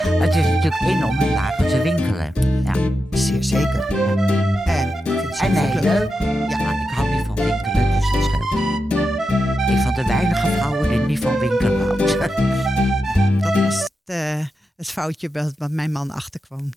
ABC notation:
X:1
M:4/4
L:1/16
Q:"Swing" 1/4=156
K:F
V:1 name="Accordion"
_e2 g4 a4 g4 f2 | _e4 z12 | z4 e2 d2 c2 e4 f2 | g2 f2 e2 g6 _e2 ^e2- |
^e2 a4 b2 a2 z2 f2 g2- | g2 =b4 c'2 b2 z2 d2 e2- | e2 g4 a2 g2 ^e4 d2- | d2 z2 c2 =B6 d2 e2- |
e2 g4 a2 g2 e4 d2 |]
V:2 name="Steel-string acoustic guitar"
[F,C_EA]2 z2 [F,CEA] z3 [F,CEA]2 z2 [F,CEA] z3 | [F,C_EA]2 z2 [F,CEA] z3 [F,CEA]2 z2 [F,CEA] z3 | [C,G,B,EG]2 z2 [C,G,B,EG] z3 [C,G,B,EG]2 z2 [C,G,B,EG] z3 | [E,=B,DG]2 z2 [E,B,DG] z3 [^E,G,^C^EA]2 z2 [E,G,CEA] z3 |
[D,F,CDA]2 z2 [D,F,CDA] z3 [D,F,CDA]2 z2 [D,F,CDA] z3 | [D,F,=B,DG]2 z2 [D,F,B,DG] z3 [D,F,B,DG]2 z2 [D,F,B,DG] z3 | [C,G,B,EG]2 z2 [C,G,B,EG] z3 [^E,G,^C^EA]2 z2 [E,G,CEA] z3 | [D,F,CDA]2 z2 [D,F,CDA] z3 [D,F,=B,DG]2 z2 [D,F,B,DG] z3 |
[C,G,B,EG]2 z2 [C,G,B,EG] z3 [C,G,B,EG]2 z2 [C,G,B,EG] z3 |]
V:3 name="Upright bass" clef=bass
F,,8 C,,8 | F,,8 C,,8 | C,,8 G,,8 | E,,8 A,,,8 |
D,,8 A,,,8 | G,,,8 D,,8 | C,,8 A,,,8 | D,,8 G,,,8 |
C,,8 G,,8 |]